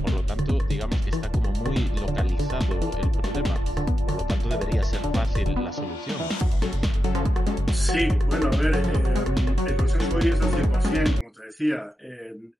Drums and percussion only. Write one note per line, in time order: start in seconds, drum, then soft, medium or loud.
0.07 kick loud
0.07 cross-stick loud
0.07 snare loud
0.07 closed hi-hat medium
0.18 closed hi-hat medium
0.28 open hi-hat loud
0.39 cross-stick medium
0.39 closed hi-hat soft
0.49 kick loud
0.49 closed hi-hat medium
0.60 cross-stick medium
0.60 closed hi-hat soft
0.70 open hi-hat loud
0.81 closed hi-hat soft
0.92 kick loud
0.92 cross-stick medium
0.92 snare loud
0.92 closed hi-hat medium
1.02 closed hi-hat medium
1.13 cross-stick medium
1.13 open hi-hat loud
1.23 closed hi-hat medium
1.34 kick loud
1.34 closed hi-hat medium
1.44 cross-stick medium
1.44 closed hi-hat soft
1.55 open hi-hat loud
1.66 cross-stick loud
1.66 closed hi-hat medium
1.76 kick loud
1.76 snare loud
1.76 closed hi-hat medium
1.87 closed hi-hat medium
1.97 cross-stick medium
1.97 open hi-hat loud
2.08 closed hi-hat soft
2.18 kick loud
2.18 cross-stick medium
2.18 closed hi-hat medium
2.29 closed hi-hat medium
2.39 open hi-hat loud
2.50 cross-stick medium
2.50 closed hi-hat soft
2.61 kick loud
2.61 snare loud
2.61 closed hi-hat medium
2.71 cross-stick loud
2.71 closed hi-hat soft
2.82 open hi-hat loud
2.92 closed hi-hat medium
3.03 kick loud
3.03 cross-stick medium
3.03 closed hi-hat loud
3.13 closed hi-hat medium
3.24 cross-stick loud
3.24 snare medium
3.24 open hi-hat loud
3.35 closed hi-hat medium
3.45 kick loud
3.45 snare loud
3.45 closed hi-hat medium
3.56 cross-stick medium
3.56 closed hi-hat soft
3.66 open hi-hat loud
3.77 cross-stick medium
3.77 closed hi-hat soft
3.87 kick loud
3.87 closed hi-hat medium
3.98 closed hi-hat medium
4.09 cross-stick medium
4.09 open hi-hat loud
4.19 closed hi-hat medium
4.30 kick loud
4.30 cross-stick medium
4.30 snare loud
4.30 closed hi-hat medium
4.40 closed hi-hat medium
4.51 open hi-hat loud
4.61 cross-stick medium
4.61 closed hi-hat medium
4.72 kick loud
4.72 closed hi-hat loud
4.83 cross-stick loud
4.83 closed hi-hat medium
4.93 snare medium
4.93 open hi-hat loud
5.04 closed hi-hat medium
5.14 kick loud
5.14 cross-stick medium
5.14 snare loud
5.14 closed hi-hat loud
5.25 closed hi-hat medium
5.35 kick medium
5.35 cross-stick loud
5.35 open hi-hat loud
5.46 closed hi-hat soft
6.09 snare medium
6.30 snare loud
6.41 kick loud
6.41 closed hi-hat loud
6.41 crash loud
6.52 closed hi-hat medium
6.62 cross-stick medium
6.62 snare medium
6.62 open hi-hat loud
6.73 closed hi-hat medium
6.83 kick loud
6.83 cross-stick medium
6.83 snare loud
6.83 closed hi-hat loud
6.94 closed hi-hat medium
7.04 open hi-hat loud
7.15 cross-stick medium
7.15 closed hi-hat medium
7.25 kick loud
7.25 closed hi-hat medium
7.36 cross-stick medium
7.36 closed hi-hat medium
7.47 open hi-hat loud
7.57 closed hi-hat medium
7.68 kick loud
7.68 cross-stick medium
7.68 snare loud
7.68 closed hi-hat loud
7.78 closed hi-hat medium
7.89 cross-stick medium
7.89 open hi-hat loud
7.99 closed hi-hat medium
8.10 kick loud
8.10 closed hi-hat loud
8.21 cross-stick medium
8.21 closed hi-hat medium
8.31 open hi-hat loud
8.42 cross-stick loud
8.42 closed hi-hat medium
8.52 kick loud
8.52 snare loud
8.52 closed hi-hat loud
8.63 closed hi-hat medium
8.73 cross-stick medium
8.73 open hi-hat loud
8.84 closed hi-hat medium
8.94 kick loud
8.94 cross-stick medium
8.94 closed hi-hat loud
9.05 closed hi-hat medium
9.16 open hi-hat loud
9.26 cross-stick medium
9.26 closed hi-hat medium
9.37 kick loud
9.37 snare loud
9.37 closed hi-hat loud
9.47 cross-stick medium
9.47 closed hi-hat medium
9.58 open hi-hat loud
9.68 closed hi-hat medium
9.79 kick loud
9.79 cross-stick medium
9.79 closed hi-hat loud
9.90 closed hi-hat medium
10.00 cross-stick medium
10.00 snare medium
10.00 open hi-hat loud
10.11 closed hi-hat medium
10.21 kick loud
10.21 snare loud
10.21 closed hi-hat loud
10.32 cross-stick medium
10.32 closed hi-hat medium
10.42 open hi-hat loud
10.53 cross-stick medium
10.53 closed hi-hat soft
10.63 kick loud
10.63 closed hi-hat loud
10.74 closed hi-hat medium
10.85 cross-stick medium
10.85 open hi-hat loud
10.95 closed hi-hat medium
11.06 kick loud
11.06 cross-stick medium
11.06 snare loud
11.06 closed hi-hat medium
11.16 closed hi-hat medium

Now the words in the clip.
Por lo tanto, digamos que está como muy localizado el problema, por lo tanto debería ser fácil la solución. Sí, bueno, a ver, em, el consenso hoy es del 100%, como te decía.